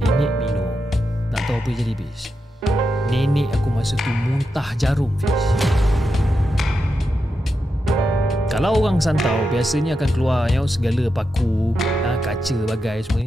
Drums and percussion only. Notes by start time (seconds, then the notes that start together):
0.06 kick, closed hi-hat
0.48 closed hi-hat
0.92 kick, closed hi-hat
1.36 finger snap, closed hi-hat
1.79 closed hi-hat
2.25 closed hi-hat
2.66 kick, closed hi-hat
3.09 closed hi-hat
3.53 kick, closed hi-hat
3.97 finger snap, closed hi-hat
4.40 closed hi-hat
4.83 kick, closed hi-hat
5.27 kick, closed hi-hat
5.70 closed hi-hat
6.14 kick, closed hi-hat
6.58 finger snap, closed hi-hat
7.00 closed hi-hat
7.46 closed hi-hat
7.88 kick, closed hi-hat
8.30 closed hi-hat
8.75 kick, closed hi-hat
9.18 finger snap, closed hi-hat
9.61 closed hi-hat
10.05 kick, closed hi-hat
10.49 kick, closed hi-hat
10.91 closed hi-hat
11.36 kick, closed hi-hat
11.79 finger snap, closed hi-hat
12.22 closed hi-hat
12.68 closed hi-hat
13.10 kick, closed hi-hat